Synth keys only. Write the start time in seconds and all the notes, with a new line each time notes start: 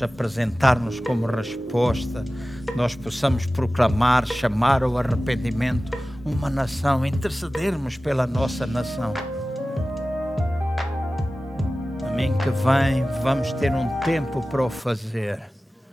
Already playing: D#3 G3 G#3 C4
0.86 D#4 G#4
1.07 F4 A#4
1.27 G4 C5
1.47 D#4 G#4
1.67 C4 F4
1.82 C#3 F3
1.88 G#3 C4
5.06 C#3 F3
5.13 G#3 C4
8.31 D#3 G3
8.37 A#3 C4
11.55 D#3 G3
11.62 A#3 C4